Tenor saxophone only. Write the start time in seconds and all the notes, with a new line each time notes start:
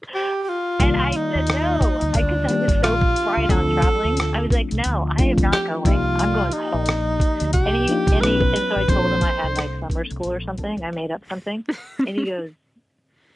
0.14 G4
0.43 G4
0.49 F4
1.16 D#4
2.16 D4
2.83 F4
3.50 A4
5.52 G4
5.86 F4
6.53 D#4
7.53 G4
8.21 B4
8.89 C5